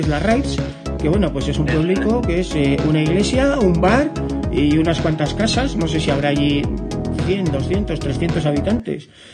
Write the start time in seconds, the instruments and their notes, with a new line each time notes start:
0.03 analog synth bass C#2, analog synth pad C#3 E3 G#3 E4 G#4, synth arpeggio sound C#4, kick, closed hi-hat, crash
0.17 closed hi-hat, mid tom
0.31 analog synth bass C#2, synth arpeggio sound C#5, closed hi-hat
0.44 analog synth bass C#2, closed hi-hat
0.58 analog synth bass C#2, synth arpeggio sound C#4, snare, closed hi-hat
0.72 closed hi-hat
0.86 analog synth bass C#2, synth arpeggio sound E5, closed hi-hat
1.00 analog synth bass C#2, closed hi-hat
1.13 analog synth bass C#2, synth arpeggio sound E4, kick, closed hi-hat
1.27 closed hi-hat
1.41 analog synth bass C#2, synth arpeggio sound C#5, closed hi-hat
1.55 analog synth bass C#2, closed hi-hat
1.68 analog synth bass C#2, synth arpeggio sound G#4, snare, closed hi-hat
1.82 closed hi-hat
1.96 analog synth bass C#2, synth arpeggio sound C#4, closed hi-hat
2.10 analog synth bass C#2, closed hi-hat
2.23 analog synth bass C#2, synth arpeggio sound E5, kick, closed hi-hat
2.37 closed hi-hat
2.51 analog synth bass C#2, synth arpeggio sound C#5, closed hi-hat
2.65 analog synth bass C#2, closed hi-hat
2.78 analog synth bass C#2, synth arpeggio sound E5, snare, closed hi-hat
2.92 closed hi-hat
3.06 analog synth bass C#2, synth arpeggio sound G#4, snare, closed hi-hat
3.20 analog synth bass C#2, closed hi-hat
3.33 analog synth bass C#2, synth arpeggio sound C#4, kick, closed hi-hat
3.47 closed hi-hat
3.61 analog synth bass C#2, synth arpeggio sound C#5, closed hi-hat
3.75 analog synth bass C#2, closed hi-hat
3.88 analog synth bass C#2, synth arpeggio sound C#4, snare, closed hi-hat
4.02 closed hi-hat
4.16 analog synth bass C#2, synth arpeggio sound E5, closed hi-hat
4.30 analog synth bass C#2, closed hi-hat
4.43 analog synth bass E1, analog synth pad B2 D#4, synth arpeggio sound D#4, kick, closed hi-hat
4.57 closed hi-hat, mid tom
4.71 analog synth bass E1, synth arpeggio sound G#4, closed hi-hat
4.85 analog synth bass E1, closed hi-hat
4.98 analog synth bass E1, synth arpeggio sound E4, snare, closed hi-hat
5.12 closed hi-hat
5.26 analog synth bass E1, synth arpeggio sound B3, closed hi-hat
5.40 analog synth bass E1, closed hi-hat
5.53 analog synth bass E1, synth arpeggio sound B4, kick, closed hi-hat
5.67 closed hi-hat
5.81 analog synth bass E1, synth arpeggio sound G#4, closed hi-hat
5.95 analog synth bass E1, closed hi-hat
6.08 analog synth bass E1, synth arpeggio sound B4, snare, closed hi-hat
6.22 closed hi-hat
6.36 analog synth bass E1, synth arpeggio sound E4, closed hi-hat
6.50 analog synth bass E1, closed hi-hat
6.64 analog synth bass E1, synth arpeggio sound B3, analog synth pad F#4, kick, closed hi-hat
6.77 closed hi-hat
6.91 analog synth bass E1, synth arpeggio sound G#4, closed hi-hat
7.05 analog synth bass E1, closed hi-hat
7.19 analog synth bass E1, synth arpeggio sound B3, snare, closed hi-hat
7.32 closed hi-hat
7.46 analog synth bass E1, synth arpeggio sound B4, snare, closed hi-hat
7.60 analog synth bass E1, closed hi-hat
7.74 analog synth bass E1, synth arpeggio sound D#4, kick, closed hi-hat
7.88 closed hi-hat
8.01 analog synth bass E1, synth arpeggio sound D#4, closed hi-hat
8.15 analog synth bass E1, closed hi-hat
8.29 analog synth bass E1, synth arpeggio sound B4, snare, closed hi-hat
8.43 closed hi-hat
8.56 analog synth bass E1, synth arpeggio sound E4, closed hi-hat
8.70 analog synth bass E1, closed hi-hat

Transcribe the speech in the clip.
es la Raids, que bueno, pues es un pueblico que es eh, una iglesia, un bar y unas cuantas casas, no sé si habrá allí 100, 200, 300 habitantes.